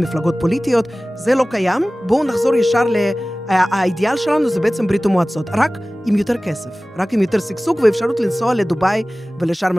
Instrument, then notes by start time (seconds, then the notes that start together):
harp
0.04 A#2 F5
0.49 C#4
0.92 G3 D#5
1.36 C#4 C#5
1.80 A#3 C5
2.25 G3 A#4
2.72 A#2 A#5
3.18 C4
3.61 G3 G#5
4.06 C4 A#4
4.51 E3 C5
4.99 G3
5.46 G#2 F5
5.91 C4
6.35 G#3 D#5
6.81 C4 C#5
7.28 A#2 C5
7.75 C#4 F4 A#4
8.26 C3 G4
8.77 F4
9.27 C4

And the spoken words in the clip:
מפלגות פוליטיות, זה לא קיים. בואו נחזור ישר ל... ה- האידיאל שלנו זה בעצם ברית המועצות, רק עם יותר כסף, רק עם יותר שגשוג ואפשרות לנסוע לדובאי ולשארם